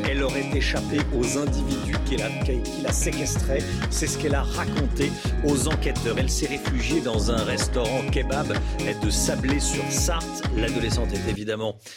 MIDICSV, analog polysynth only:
0, 0, Header, 1, 2, 480
1, 0, Start_track
1, 0, Key_signature, -5, "major"
1, 0, Tempo, 472441
1, 1493, Time_signature, 4, 2, 24, 8
1, 11538, End_track
2, 0, Start_track
2, 0, Title_t, "Analog polysynth"
2, 0, Program_c, 0, 90
2, 0, Note_on_c, 0, 53, 101
2, 0, Note_on_c, 0, 60, 95
2, 0, Note_on_c, 0, 61, 95
2, 0, Note_on_c, 0, 63, 112
2, 1222, Note_off_c, 0, 53, 0
2, 1224, Note_off_c, 0, 60, 0
2, 1227, Note_off_c, 0, 61, 0
2, 1230, Note_off_c, 0, 63, 0
2, 1251, Note_on_c, 0, 53, 87
2, 1253, Note_on_c, 0, 60, 80
2, 1255, Note_on_c, 0, 61, 81
2, 1258, Note_on_c, 0, 63, 98
2, 1351, Note_off_c, 0, 53, 0
2, 1352, Note_off_c, 0, 60, 0
2, 1353, Note_off_c, 0, 61, 0
2, 1354, Note_off_c, 0, 63, 0
2, 1487, Note_on_c, 0, 53, 105
2, 1493, Note_on_c, 0, 60, 93
2, 1499, Note_on_c, 0, 61, 93
2, 1504, Note_on_c, 0, 63, 113
2, 3143, Note_off_c, 0, 53, 0
2, 3146, Note_off_c, 0, 60, 0
2, 3149, Note_off_c, 0, 61, 0
2, 3151, Note_off_c, 0, 63, 0
2, 3172, Note_on_c, 0, 53, 89
2, 3175, Note_on_c, 0, 60, 79
2, 3177, Note_on_c, 0, 61, 82
2, 3180, Note_on_c, 0, 63, 100
2, 3272, Note_off_c, 0, 53, 0
2, 3273, Note_off_c, 0, 60, 0
2, 3274, Note_off_c, 0, 61, 0
2, 3275, Note_off_c, 0, 63, 0
2, 3407, Note_on_c, 0, 54, 103
2, 3412, Note_on_c, 0, 58, 92
2, 3418, Note_on_c, 0, 61, 93
2, 3423, Note_on_c, 0, 65, 114
2, 5063, Note_off_c, 0, 54, 0
2, 5066, Note_off_c, 0, 58, 0
2, 5069, Note_off_c, 0, 61, 0
2, 5071, Note_off_c, 0, 65, 0
2, 5090, Note_on_c, 0, 54, 89
2, 5094, Note_on_c, 0, 58, 81
2, 5096, Note_on_c, 0, 61, 80
2, 5098, Note_on_c, 0, 65, 97
2, 5190, Note_off_c, 0, 54, 0
2, 5192, Note_off_c, 0, 58, 0
2, 5193, Note_off_c, 0, 61, 0
2, 5195, Note_off_c, 0, 65, 0
2, 5326, Note_on_c, 0, 56, 101
2, 5331, Note_on_c, 0, 58, 92
2, 5336, Note_on_c, 0, 63, 94
2, 5342, Note_on_c, 0, 66, 113
2, 6983, Note_off_c, 0, 56, 0
2, 6985, Note_off_c, 0, 58, 0
2, 6988, Note_off_c, 0, 63, 0
2, 6991, Note_off_c, 0, 66, 0
2, 7010, Note_on_c, 0, 56, 86
2, 7013, Note_on_c, 0, 58, 79
2, 7016, Note_on_c, 0, 63, 80
2, 7019, Note_on_c, 0, 66, 96
2, 7110, Note_off_c, 0, 56, 0
2, 7112, Note_off_c, 0, 58, 0
2, 7113, Note_off_c, 0, 63, 0
2, 7115, Note_off_c, 0, 66, 0
2, 7248, Note_on_c, 0, 53, 102
2, 7253, Note_on_c, 0, 60, 96
2, 7259, Note_on_c, 0, 61, 93
2, 7264, Note_on_c, 0, 63, 112
2, 8904, Note_off_c, 0, 53, 0
2, 8906, Note_off_c, 0, 60, 0
2, 8909, Note_off_c, 0, 61, 0
2, 8912, Note_off_c, 0, 63, 0
2, 8928, Note_on_c, 0, 53, 86
2, 8931, Note_on_c, 0, 60, 80
2, 8933, Note_on_c, 0, 61, 80
2, 8936, Note_on_c, 0, 63, 96
2, 9029, Note_off_c, 0, 53, 0
2, 9031, Note_off_c, 0, 60, 0
2, 9032, Note_off_c, 0, 61, 0
2, 9033, Note_off_c, 0, 63, 0
2, 9165, Note_on_c, 0, 53, 104
2, 9171, Note_on_c, 0, 60, 92
2, 9176, Note_on_c, 0, 61, 94
2, 9181, Note_on_c, 0, 63, 111
2, 10822, Note_off_c, 0, 53, 0
2, 10825, Note_off_c, 0, 60, 0
2, 10828, Note_off_c, 0, 61, 0
2, 10830, Note_off_c, 0, 63, 0
2, 10848, Note_on_c, 0, 53, 90
2, 10850, Note_on_c, 0, 60, 82
2, 10854, Note_on_c, 0, 61, 81
2, 10856, Note_on_c, 0, 63, 94
2, 10950, Note_off_c, 0, 53, 0
2, 10950, Note_off_c, 0, 60, 0
2, 10952, Note_off_c, 0, 61, 0
2, 10954, Note_off_c, 0, 63, 0
2, 11083, Note_on_c, 0, 54, 103
2, 11089, Note_on_c, 0, 58, 93
2, 11095, Note_on_c, 0, 61, 94
2, 11100, Note_on_c, 0, 65, 113
2, 11538, Note_off_c, 0, 54, 0
2, 11538, Note_off_c, 0, 58, 0
2, 11538, Note_off_c, 0, 61, 0
2, 11538, Note_off_c, 0, 65, 0
2, 11538, End_track
0, 0, End_of_file